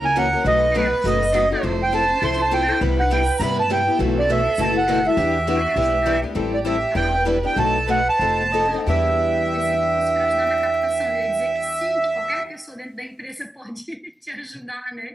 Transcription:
Already playing: upright bass C#2, violin A#4
0.05 accordion G#5
0.16 steel-string acoustic guitar C#3 E3 F#3 A#3 C#4 E4 F#4 A#4, accordion F#5
0.33 steel-string acoustic guitar A#3 C#4 F#4
0.43 upright bass B1, steel-string acoustic guitar B2 F#3 A3 D#4 F#4 B4, violin B4, accordion D#5
0.75 steel-string acoustic guitar B2 F#3 A3 D#4 F#4 B4, accordion B4
1.04 upright bass F#1, steel-string acoustic guitar B2 F#3 A3 D#4 F#4 B4, accordion D#5
1.33 steel-string acoustic guitar B2 F#3 A3 D#4 F#4 B4, violin D#5
1.51 steel-string acoustic guitar A3 D#4 F#4
1.63 upright bass F1, steel-string acoustic guitar F3 C4 E4 A4, violin C5
1.83 accordion G5
1.92 steel-string acoustic guitar F3 C4 E4 A4, accordion A5
2.22 upright bass C2, steel-string acoustic guitar F3 C4 E4 A4, accordion C6
2.42 accordion A5
2.51 steel-string acoustic guitar F3 C4 E4 A4, accordion G5
2.68 steel-string acoustic guitar C4 E4 A4
2.81 upright bass C2, steel-string acoustic guitar C3 G3 B3 E4 G4, violin B4
3.00 accordion F#5
3.11 steel-string acoustic guitar C3 G3 B3 E4 G4, accordion G5
3.39 upright bass G2, steel-string acoustic guitar C3 G3 B3 E4 G4, accordion A#5
3.43 accordion B5
3.60 accordion A5
3.70 steel-string acoustic guitar C3 G3 B3 E4 G4, accordion G5
3.87 steel-string acoustic guitar B3 E4 G4
3.98 upright bass B1, steel-string acoustic guitar B2 E3 A3 E4 F#4 B4, violin A4
4.19 accordion D5
4.29 steel-string acoustic guitar B2 E3 A3 E4 F#4 B4, accordion E5
4.58 upright bass F#1, steel-string acoustic guitar B2 E3 A3 E4 F#4 B4, accordion A5
4.77 accordion F#5
4.88 steel-string acoustic guitar B2 E3 A3 E4 F#4 B4
5.05 steel-string acoustic guitar A3 E4 F#4, accordion E5
5.17 upright bass E2, steel-string acoustic guitar E3 G3 B3 D4 E4 G4 B4, violin G4
5.47 steel-string acoustic guitar E3 G3 B3 D4 E4 G4 B4, violin F#4
5.76 upright bass B1, steel-string acoustic guitar E3 G3 B3 D4 E4 G4 B4, violin G4
6.06 steel-string acoustic guitar E3 G3 B3 D4 E4 G4 B4
6.22 steel-string acoustic guitar B3 D4 G4
6.34 upright bass A1, steel-string acoustic guitar E3 G3 C4 E4 A4, violin G4
6.54 accordion D5
6.65 steel-string acoustic guitar E3 G3 C4 E4 A4, accordion E5
6.94 upright bass E1, steel-string acoustic guitar E3 G3 B3 D4 E4 G4 B4, violin B4, accordion G5
7.25 steel-string acoustic guitar E3 G3 B3 D4 E4 G4 B4
7.43 steel-string acoustic guitar B3 D4 G4, accordion G5
7.55 upright bass B1, steel-string acoustic guitar B2 F#3 A3 D#4 F#4 B4, violin A4, accordion A5
7.87 steel-string acoustic guitar B2 F#3 A3 D#4 F#4 B4, violin B4, accordion F#5
8.09 accordion A5
8.18 upright bass F1, steel-string acoustic guitar F3 C4 D#4 A4, violin C5
8.52 steel-string acoustic guitar F3 C4 D#4 A4, violin D#5
8.73 steel-string acoustic guitar C4 D#4 A4
8.87 upright bass E2, steel-string acoustic guitar E3 G3 B3 D4 E4 G4 B4, accordion E5, violin G5

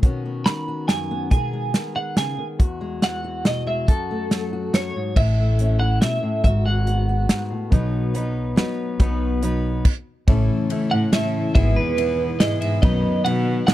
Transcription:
0.02 steel-string acoustic guitar B2 D#3 B3 C#4 F#4, kick, closed hi-hat
0.25 steel-string acoustic guitar B3
0.46 steel-string acoustic guitar D#3, clean electric guitar B5, snare, closed hi-hat
0.68 steel-string acoustic guitar F#4
0.88 steel-string acoustic guitar F#2, clean electric guitar G#5, snare, closed hi-hat
1.11 steel-string acoustic guitar B3
1.31 steel-string acoustic guitar B2 D#3 G#3 B3 G#4, clean electric guitar G#5, kick, closed hi-hat
1.53 steel-string acoustic guitar G#3
1.74 steel-string acoustic guitar D#3, snare, closed hi-hat
1.96 steel-string acoustic guitar G#4, clean electric guitar F#5
2.17 steel-string acoustic guitar C#3, clean electric guitar G#5, snare, closed hi-hat
2.38 steel-string acoustic guitar D#3
2.59 steel-string acoustic guitar E2 F#4, kick, closed hi-hat
2.81 steel-string acoustic guitar G#3
3.02 steel-string acoustic guitar E3, clean electric guitar F#5, snare, closed hi-hat
3.24 steel-string acoustic guitar F#4
3.45 steel-string acoustic guitar B2, clean electric guitar D#5, snare, closed hi-hat
3.67 steel-string acoustic guitar G#3, clean electric guitar E5
3.88 steel-string acoustic guitar F#2 F#4, clean electric guitar A4, kick, closed hi-hat
4.11 steel-string acoustic guitar A3
4.31 steel-string acoustic guitar F#3, snare, closed hi-hat
4.53 steel-string acoustic guitar F#4
4.74 steel-string acoustic guitar F#2, clean electric guitar C#5, snare, closed hi-hat
4.96 steel-string acoustic guitar G#2
5.16 upright bass A1, steel-string acoustic guitar A2 E4, clean electric guitar E5, kick, crash
5.40 steel-string acoustic guitar A3
5.59 steel-string acoustic guitar C#4, closed hi-hat
5.80 steel-string acoustic guitar E4, clean electric guitar F#5
6.01 steel-string acoustic guitar B2, clean electric guitar E5, snare, closed hi-hat
6.23 steel-string acoustic guitar A2
6.44 upright bass G#1, steel-string acoustic guitar G#2 F#4, clean electric guitar E5, kick, closed hi-hat
6.66 steel-string acoustic guitar G#3, clean electric guitar F#5
6.87 steel-string acoustic guitar B3, closed hi-hat
7.09 steel-string acoustic guitar F#4
7.29 steel-string acoustic guitar G#2, snare, closed hi-hat
7.50 steel-string acoustic guitar A2
7.70 upright piano B1 B2 B3 D#4 F#4 D#5, upright bass B1, steel-string acoustic guitar B2 F#3 B3 D#4 B4, kick, closed hi-hat
8.14 steel-string acoustic guitar F#3 B3 D#4 B4, upright piano B3 D#4 F#4 D#5, closed hi-hat
8.56 steel-string acoustic guitar F#3 B3 D#4 B4, upright piano B3 D#4 F#4 D#5, snare, closed hi-hat
8.99 upright bass B1, upright piano B1 B2 B3 D#4 F#4 D#5, steel-string acoustic guitar B2 F#3 B3 D#4 B4, kick, closed hi-hat
9.41 steel-string acoustic guitar F#3 B3 D#4 B4, upright piano B3 D#4 F#4 D#5, closed hi-hat
9.85 kick, crash
10.27 upright piano A1 A2 C#4 E4 A4 E5, upright bass A1, steel-string acoustic guitar A2 E3 A3 C#4 E4 A4, tonewheel organ C#3 E3 A3 E4, kick, ride
10.70 steel-string acoustic guitar A3 C#4 E4 A4, upright piano C#4 E4 A4 E5, ride
10.91 cello A2, clean electric guitar F#5
11.12 cello A2, steel-string acoustic guitar A3 C#4 E4 A4, upright piano C#4 E4 A4 E5, clean electric guitar E5, snare, ride
11.55 upright bass G#1, upright piano G#1 G#2 B3 E4 G#4 E5, cello G#2, tonewheel organ B2 G#3, steel-string acoustic guitar G#3 B3 E4 G#4, clean electric guitar E5, kick, ride
11.76 cello E2, clean electric guitar B4
11.97 steel-string acoustic guitar G#3 B3 E4 G#4, upright piano B3 E4 G#4 E5, ride
12.40 cello G#2, steel-string acoustic guitar G#3 B3 E4 G#4, upright piano B3 E4 G#4 E5, clean electric guitar D#5, snare, ride
12.61 cello G#2, clean electric guitar E5, ride
12.82 upright piano B1 B2 B3 D#4 F#4 D#5, upright bass B1, cello F#2, steel-string acoustic guitar B2 F#3 B3 D#4 B4, tonewheel organ D#3 F#3 B3 F#4, clean electric guitar D#5, kick, ride
13.24 cello B2, steel-string acoustic guitar F#3 B3 D#4 B4, upright piano B3 D#4 F#4 D#5, clean electric guitar F#5, ride
13.67 cello B2, steel-string acoustic guitar F#3 B3 D#4 B4, upright piano B3 D#4 F#4 D#5, clean electric guitar F#5, snare, ride

